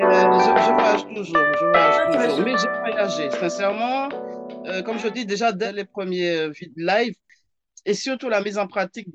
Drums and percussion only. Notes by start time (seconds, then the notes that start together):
0.56 snare
0.78 snare
0.95 kick, closed hi-hat
1.16 closed hi-hat
1.34 closed hi-hat
1.54 kick, closed hi-hat
1.74 snare, closed hi-hat
2.14 kick, closed hi-hat
2.36 snare, closed hi-hat
2.53 closed hi-hat
2.74 closed hi-hat
2.92 kick, closed hi-hat
3.12 closed hi-hat
3.32 snare, closed hi-hat
3.54 closed hi-hat
3.70 kick, closed hi-hat
3.91 closed hi-hat
4.10 kick, closed hi-hat
4.50 closed hi-hat
4.69 kick, closed hi-hat
4.90 snare, closed hi-hat
5.29 kick, closed hi-hat
5.51 closed hi-hat
5.68 closed hi-hat
6.08 kick, closed hi-hat
6.29 closed hi-hat
6.49 snare
6.86 mid tom
7.08 floor tom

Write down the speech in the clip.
euh, je, voyage toujours. Je voyage ah, toujours. Mais j'ai voyagé. Sincèrement, euh, comme je dis déjà dès les premiers euh, live, et surtout la mise en pratique